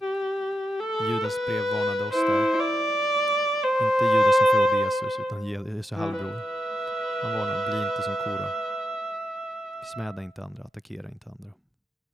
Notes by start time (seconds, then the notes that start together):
Already playing: G4
0.79 A4
1.24 B4
2.13 E4 C5
2.60 D5
3.63 C5
5.97 E3
6.21 B4 E5